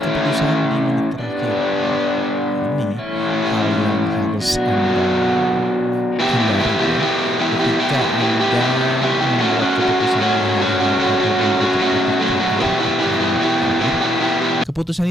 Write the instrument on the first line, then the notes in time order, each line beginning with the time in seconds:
overdriven electric guitar
Already playing: A2 E3 A3 C#4 E4
1.17 G2 D3 G3 B3 D4
2.97 A2 E3 A3 C#4 E4
4.39 B2 F#3 B3 D4 F#4
6.19 E3 B3 E4 G4
6.39 B3 E4 G4
6.60 E3 B3 E4 G4
6.79 B3 E4 G4
6.99 E3 B3 E4 G4
7.39 E3 B3 E4 G4
7.59 B3 E4 G4
7.80 E3 B3 E4 G4
7.99 B3 E4 G4
8.20 E3 B3 E4 G4
8.40 B3 E4 G4
8.60 E3 B3 E4 G4
9.01 E3 B3 E4 G4
9.21 B3 E4 G4
9.39 F#3 A3 C#4 F#4
9.60 A3 C#4 F#4
9.80 F#3 A3 C#4 F#4
10.00 A3 C#4 F#4
10.20 F#3 A3 C#4 F#4
10.60 F#3 A3 C#4 F#4
10.80 A3 C#4 F#4
11.00 F#3 A3 C#4 F#4
11.20 A3 C#4 F#4
11.38 F#3 A3 C#4 F#4
11.60 A3 C#4 F#4
11.79 F#3 A3 C#4 F#4
12.20 F#3 A3 C#4 F#4
12.40 A3 C#4 F#4
12.60 E3 B3 E4 G4
12.79 B3 E4 G4
13.00 E3 B3 E4 G4
13.20 B3 E4 G4
13.40 E3 B3 E4 G4
13.80 E3 B3 E4 G4
14.01 B3 E4 G4
14.21 E3 B3 E4 G4
14.41 B3 E4 G4
14.60 E3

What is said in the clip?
keputusan di menit terakhir. Wah, ini hal yang harus Anda hindari ya. Ketika Anda membuat keputusan di hari-hari atau di detik-detik terakhir atau di waktu terakhir, keputusan